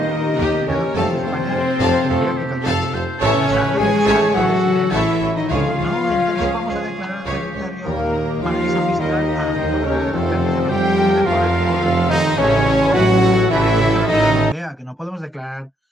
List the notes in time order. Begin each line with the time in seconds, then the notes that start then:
Already playing: D#3 G3 A#3 D#4 G4 C5 D#5
0.11 G4 A#4
0.39 D#2 A#3 G4 A#4 D#5
0.67 D#2 C#3 C#4 G4 A#4 C#5
0.93 F1 F2 C3 F3 A3 C4 A4 C5
0.97 F5 A5
1.23 F1 F2 F4 A4 C5 F5
1.52 F1 F2 F4 A4 C5
1.80 F1 F2 A4 F5 A5
2.08 F1 F2 F3 A3 A4 C5 F5
2.37 G4
2.65 F1 F2 F4 A4 F5 A5
2.93 F1 F2 A4 C5 F5
3.20 A1 A2 C#3 E3 A3 C#4 A4 C#5 E5 A5
3.49 A1 A4 B4 C#5 E5
3.77 A1 G#3 C#4 G#4 A4 C#5 G#5
3.81 A4
4.06 A1 A4 C#5 E5 A5
4.34 A1 E3 F#3 A3 F#4 A4 C#5 E5 F#5
4.64 C#5
4.91 A1 E3 A3 E4 A4 C#5 E5 A5
5.20 A1 A4 C#5 E5
5.36 D#3 D#4 D#5
5.50 C#2 C#3 F3 G#3 F4 G#4 C#5 F5
5.79 C#2 G#4 C#5
6.08 C#2 G#3 C#4 G#4 C#5
6.38 C#2 G#4 C#5 F5
6.67 C#2 F3 G#3 C#4 G#4 C#5
6.97 C#5
7.26 C#2 G#3 G4 G#4 C#5 F5
7.55 C#2 G#4 C#5
7.83 D#2 A#2 D#3 G3 A#3 D#4 A#4 G5
8.13 G4 A#4 D#5 A#5
8.42 D#2 F3 G3 D#4 F4 A#4 F5 G5
8.71 G4 A#4 D#5 A#5
8.98 D#2 D#3 G3 A#3 D#4 A#4 D#5 G5
9.28 G4 A#4 D#5 A#5
9.56 D#2 G3 D#4 A#4 C5 G5
9.83 C#3 C#4 G4 A#4 C#5 D#5 A#5
10.12 F1 F2 C3 F3 A3 C4 F4 A4 C5 F5
10.41 F4 A4 C5 A5
10.68 F1 F2 G3 F4 G4 A4 C5 F5 G5
10.97 F4 A4 A#4 C5 A5
11.25 F1 F2 F3 A3 C4 F4 A4 F5
11.54 F4 A4 C5 A5
11.81 F1 F2 F4 A4 F5
12.09 D#3 D#4 F4 A4 C5 D#5 A5
12.37 A1 A2 C#3 E3 A3 C#4 E4 A4 C#5 E5
12.65 E4 A4 C#5 A5
12.93 A1 F#3 A3 E4 F#4 A4 B4 E5 F#5
13.22 E4 A4 C#5 A5
13.50 A1 C#3 E3 A3 E4 A4 E5
13.79 E4 A4 C#5 A5
14.07 A1 D#3 A3 D#4 E4 A4 D#5 E5
14.37 E4 A4 C#5 A5